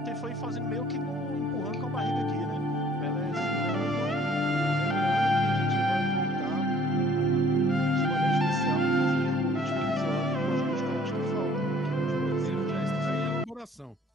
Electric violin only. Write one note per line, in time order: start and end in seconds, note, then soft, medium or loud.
3.34 3.71 F5 medium
3.69 3.76 E5 medium
3.75 4.15 D5 medium
4.13 4.92 F5 loud
4.91 5.69 G5 loud
5.71 6.25 G5 loud
7.70 8.06 F5 medium
8.05 8.43 G5 loud
8.41 8.78 A5 loud
8.79 9.34 F5 medium
9.56 9.98 E5 medium
9.97 10.37 D5 medium
10.35 10.75 C5 medium
10.74 11.13 B4 medium
11.13 11.55 A4 medium
11.54 11.94 B4 medium
11.93 12.33 C5 medium
12.31 12.71 A4 medium
12.69 13.44 E5 medium